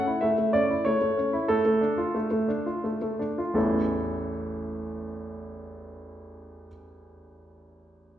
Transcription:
0.00 0.22 F#5 medium
0.07 0.23 E4 soft
0.21 0.37 A3 soft
0.21 0.50 E5 medium
0.38 0.55 A3 soft
0.53 0.70 C#4 soft
0.53 0.85 D5 medium
0.70 0.87 E4 soft
0.85 1.00 A3 soft
0.85 1.49 C#5 medium
1.01 1.18 A3 soft
1.17 1.34 C#4 soft
1.33 1.49 E4 soft
1.48 1.64 A3 medium
1.48 3.20 A4 medium
1.65 1.83 A3 soft
1.81 1.99 D4 soft
1.98 2.16 F4 soft
2.15 2.29 A3 soft
2.31 2.50 A3 soft
2.48 2.67 D4 soft
2.66 2.85 F4 soft
2.84 3.00 A3 soft
3.02 3.21 A3 soft
3.19 3.39 D4 soft
3.38 3.56 F4 soft
3.54 6.66 A1 soft
3.54 6.67 E2 soft
3.54 6.67 E3 soft
3.54 6.67 A3 soft
3.54 6.68 C#4 soft
3.54 6.68 E4 soft
3.54 6.67 A4 soft

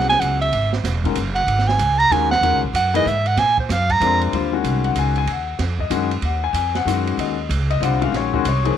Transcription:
0.00 0.20 C2 medium
0.00 0.46 F#3 medium
0.00 0.46 B3 medium
0.00 0.46 C#4 medium
0.00 0.46 E4 medium
0.00 0.46 G#4 medium
0.00 snare soft
0.09 0.21 G#5 loud
0.09 snare soft
0.09 ride soft
0.20 0.51 C#2 medium
0.20 0.40 F#5 medium
0.20 hi-hat pedal medium
0.20 ride medium
0.41 0.70 E5 medium
0.41 ride soft
0.52 0.83 G#1 medium
0.52 ride medium
0.73 snare medium
0.84 1.15 E1 medium
0.84 snare soft
0.84 hi-hat pedal medium
0.84 ride medium
1.04 1.15 D#3 medium
1.04 1.15 G#3 medium
1.04 1.15 C#4 medium
1.04 1.16 F#4 medium
1.04 1.16 A#4 medium
1.04 kick medium
1.04 ride soft
1.15 1.46 F#1 medium
1.15 hi-hat pedal medium
1.15 ride medium
1.35 1.69 F#5 loud
1.35 ride soft
1.47 1.78 G#1 medium
1.47 ride medium
1.59 snare soft
1.67 2.00 G#5 loud
1.67 snare soft
1.78 2.09 C#2 loud
1.78 hi-hat pedal medium
1.78 ride medium
1.99 2.13 A#5 loud
1.99 ride soft
2.10 2.41 D#2 loud
2.10 2.29 D#3 medium
2.10 2.29 G#3 medium
2.10 2.29 C#4 medium
2.10 2.29 F#4 medium
2.10 2.29 A#4 medium
2.10 2.31 G#5 medium
2.10 ride medium
2.31 2.60 F#5 loud
2.31 snare soft
2.41 2.52 E2 medium
2.41 2.61 D#3 medium
2.41 2.61 G#3 medium
2.41 2.61 C#4 medium
2.41 2.61 F#4 medium
2.41 2.61 A#4 medium
2.41 ride medium
2.52 2.63 C#2 medium
2.63 2.73 A#1 medium
2.73 3.04 F#2 loud
2.73 2.94 F#5 medium
2.73 hi-hat pedal medium
2.73 ride medium
2.94 3.05 E3 medium
2.94 3.05 A#3 medium
2.94 3.05 D#4 medium
2.94 3.05 G#4 medium
2.94 3.05 B4 medium
2.94 3.10 D#5 loud
2.94 ride medium
3.06 3.36 G#2 loud
3.06 3.29 E5 medium
3.06 hi-hat pedal medium
3.26 3.41 F#5 loud
3.26 ride soft
3.37 3.68 A#2 medium
3.37 3.58 G#5 loud
3.37 snare soft
3.37 ride medium
3.58 3.73 C5 medium
3.58 kick medium
3.69 4.00 F#2 loud
3.69 3.93 F5 medium
3.69 snare soft
3.69 hi-hat pedal medium
3.69 ride medium
3.89 4.22 A#5 loud
3.89 kick medium
3.89 ride soft
4.00 4.31 F2 loud
4.00 4.32 G#3 medium
4.00 4.33 C4 medium
4.00 4.33 D4 medium
4.00 4.33 F4 medium
4.00 4.33 A#4 medium
4.00 hi-hat pedal medium
4.00 ride medium
4.21 ride soft
4.32 4.63 D#2 medium
4.32 4.51 D3 medium
4.32 4.51 G3 medium
4.32 4.51 C4 medium
4.32 4.51 F4 medium
4.32 ride medium
4.53 5.21 D#3 medium
4.53 5.21 G#3 medium
4.53 5.21 C#4 medium
4.53 5.21 F#4 medium
4.64 4.95 C2 medium
4.64 hi-hat pedal medium
4.64 ride medium
4.84 4.96 F#5 medium
4.84 ride soft
4.95 5.25 C#2 medium
4.95 5.16 G#5 medium
4.95 hi-hat pedal medium
4.95 ride medium
5.16 5.28 G#5 medium
5.16 ride soft
5.26 5.58 D#2 medium
5.26 ride medium
5.31 5.78 F#5 medium
5.59 5.90 F2 medium
5.59 snare soft
5.59 ride medium
5.79 6.09 D#5 medium
5.79 kick soft
5.90 6.21 F#2 medium
5.90 6.09 D#3 medium
5.90 6.09 G#3 medium
5.90 6.09 C#4 medium
5.90 6.09 F#4 medium
5.90 hi-hat pedal medium
5.90 ride medium
6.11 ride soft
6.22 6.52 D#2 medium
6.22 6.43 F#5 medium
6.22 ride medium
6.44 6.54 G#5 medium
6.53 6.85 F2 medium
6.53 6.74 G#5 medium
6.53 hi-hat pedal medium
6.53 ride medium
6.75 7.16 F#5 loud
6.75 snare soft
6.75 ride soft
6.85 7.17 F#2 medium
6.85 7.34 D#3 medium
6.85 7.34 G#3 medium
6.85 7.35 C#4 medium
6.85 7.35 F#4 medium
6.85 hi-hat pedal medium
6.85 ride medium
7.07 ride soft
7.17 7.48 D#2 medium
7.17 7.49 D#5 medium
7.17 ride medium
7.49 7.80 C#2 medium
7.49 hi-hat pedal medium
7.49 ride medium
7.70 7.82 D#5 medium
7.70 ride soft
7.80 8.11 C2 medium
7.80 7.99 D3 medium
7.80 8.00 G3 medium
7.80 8.00 C4 medium
7.80 8.00 F4 medium
7.80 8.02 F#5 medium
7.80 hi-hat pedal soft
7.80 ride medium
8.01 8.29 D#3 medium
8.01 8.29 G#3 medium
8.01 8.29 C#4 medium
8.01 8.29 F#4 medium
8.01 8.14 F5 medium
8.01 ride soft
8.12 8.43 A#1 medium
8.12 snare soft
8.12 ride medium
8.17 8.45 C#5 medium
8.33 8.44 D#3 medium
8.33 8.44 G#3 medium
8.33 8.44 C#4 medium
8.33 8.44 F#4 medium
8.33 kick medium
8.44 8.75 C2 medium
8.44 hi-hat pedal medium
8.44 ride medium
8.49 8.77 C#5 medium
8.64 8.75 F3 medium
8.64 8.76 A#3 medium
8.64 8.76 D#4 medium
8.64 8.76 G#4 medium
8.64 ride soft

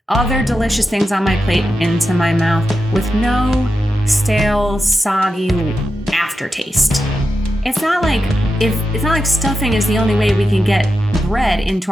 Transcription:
0.15 0.40 C#1 medium
0.15 0.41 C#2 loud
0.15 kick loud
0.15 ride loud
0.41 0.81 C#1 medium
0.41 0.78 C#2 medium
0.70 ride medium
0.87 snare soft
1.00 snare loud
1.00 ride loud
1.27 1.52 G1 medium
1.27 1.53 G2 medium
1.27 kick loud
1.54 1.68 G#1 loud
1.54 1.68 G#2 loud
1.54 kick loud
1.54 ride medium
1.69 2.92 A1 loud
1.69 2.94 A2 loud
1.84 ride loud
2.39 ride medium
2.69 snare loud
2.69 ride loud
2.95 4.34 G#1 loud
2.95 4.36 G#2 loud
2.95 kick loud
3.23 ride medium
3.53 kick loud
3.53 ride loud
4.08 ride medium
4.38 4.89 C#1 medium
4.38 4.81 C#2 medium
4.38 snare loud
4.38 ride loud
4.92 ride medium
5.22 ride loud
5.50 5.75 A1 medium
5.50 5.75 A2 loud
5.50 kick loud
5.76 6.04 C#1 medium
5.76 6.01 C#2 medium
5.76 ride medium
6.06 snare loud
6.06 ride loud
6.61 ride medium
6.75 6.90 C#1 medium
6.75 6.89 C#2 medium
6.90 7.17 C#1 medium
6.90 7.17 C#2 loud
6.90 kick loud
6.90 crash loud
7.18 7.58 C#1 medium
7.18 7.55 C#2 medium
7.45 ride medium
7.75 snare loud
7.75 ride medium
8.03 8.29 G1 medium
8.03 8.29 G2 loud
8.03 kick loud
8.30 8.44 G#1 loud
8.30 8.45 G#2 loud
8.30 kick loud
8.30 ride medium
8.45 9.68 A1 loud
8.45 9.71 A2 loud
8.60 ride loud
9.15 ride medium
9.45 snare loud
9.45 ride loud
9.71 11.10 G#1 loud
9.71 11.13 G#2 loud
9.71 kick loud
9.99 ride medium
10.29 kick loud
10.29 ride loud
10.83 ride medium
11.13 11.65 C#1 medium
11.13 11.57 C#2 medium
11.13 snare loud
11.13 ride loud
11.68 ride medium

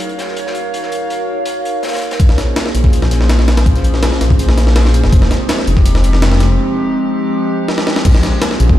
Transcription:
0.00 2.18 D#4 medium
0.00 2.18 F#4 medium
0.00 2.18 A#4 medium
0.00 2.18 C#5 medium
0.00 2.18 F5 loud
0.00 closed hi-hat medium
0.09 closed hi-hat soft
0.19 snare medium
0.19 closed hi-hat medium
0.28 snare soft
0.37 closed hi-hat medium
0.47 snare medium
0.55 closed hi-hat medium
0.74 closed hi-hat medium
0.83 snare soft
0.92 closed hi-hat medium
1.10 closed hi-hat medium
1.46 closed hi-hat medium
1.65 closed hi-hat medium
1.83 snare medium
1.83 closed hi-hat medium
1.87 snare medium
1.87 closed hi-hat medium
1.93 snare medium
1.93 closed hi-hat medium
1.96 snare medium
1.96 closed hi-hat medium
2.01 closed hi-hat medium
2.11 snare loud
2.11 closed hi-hat medium
2.19 2.36 A#1 medium
2.19 kick loud
2.19 closed hi-hat medium
2.29 snare medium
2.38 snare soft
2.38 closed hi-hat medium
2.56 snare loud
2.56 closed hi-hat medium
2.66 snare soft
2.75 4.11 A#1 medium
2.75 3.64 A#3 medium
2.75 3.64 C#4 medium
2.75 3.64 F4 medium
2.75 3.64 G#4 medium
2.75 3.64 C5 loud
2.75 closed hi-hat medium
2.84 kick medium
2.84 snare soft
2.93 closed hi-hat medium
3.02 snare soft
3.02 closed hi-hat soft
3.11 snare soft
3.11 closed hi-hat medium
3.21 snare soft
3.29 snare loud
3.29 closed hi-hat medium
3.39 snare medium
3.48 snare medium
3.48 closed hi-hat medium
3.57 snare loud
3.57 closed hi-hat medium
3.66 kick loud
3.66 closed hi-hat medium
3.76 snare soft
3.76 closed hi-hat soft
3.84 closed hi-hat medium
3.94 snare soft
4.02 snare loud
4.02 closed hi-hat medium
4.12 snare soft
4.21 5.02 A#1 medium
4.21 5.10 A#3 medium
4.21 5.10 C#4 medium
4.21 5.10 F4 medium
4.21 5.10 G#4 medium
4.21 5.10 C5 medium
4.21 snare soft
4.21 closed hi-hat medium
4.30 kick medium
4.30 closed hi-hat soft
4.39 closed hi-hat medium
4.49 snare medium
4.58 snare medium
4.58 closed hi-hat medium
4.67 snare soft
4.76 snare loud
4.76 closed hi-hat medium
4.76 open hi-hat medium
4.85 snare soft
4.85 snare medium
4.94 closed hi-hat medium
5.04 5.12 F1 medium
5.04 snare soft
5.12 5.29 F1 loud
5.12 kick loud
5.12 closed hi-hat medium
5.22 snare medium
5.31 snare medium
5.31 closed hi-hat medium
5.49 snare loud
5.49 closed hi-hat medium
5.59 snare medium
5.59 snare soft
5.67 6.59 F1 medium
5.67 6.57 F3 loud
5.67 6.57 G#3 medium
5.67 6.57 C4 medium
5.67 6.57 D#4 medium
5.67 6.57 G4 loud
5.67 closed hi-hat medium
5.76 kick medium
5.76 snare soft
5.86 closed hi-hat medium
5.95 snare medium
5.95 closed hi-hat soft
6.04 closed hi-hat medium
6.13 snare soft
6.13 closed hi-hat soft
6.22 snare loud
6.22 snare soft
6.22 closed hi-hat medium
6.32 snare medium
6.32 snare soft
6.40 snare soft
6.40 closed hi-hat medium
7.68 snare medium
7.78 snare medium
7.87 snare medium
7.96 snare medium
8.05 8.22 A#1 loud
8.05 kick loud
8.05 closed hi-hat medium
8.05 crash medium
8.15 snare medium
8.23 snare medium
8.23 closed hi-hat medium
8.42 snare loud
8.42 closed hi-hat medium
8.51 snare medium
8.60 8.79 A#1 medium
8.60 8.79 A#3 loud
8.60 8.79 C#4 medium
8.60 8.79 F4 medium
8.60 8.79 G#4 medium
8.60 8.79 C5 loud
8.60 closed hi-hat medium
8.69 kick medium

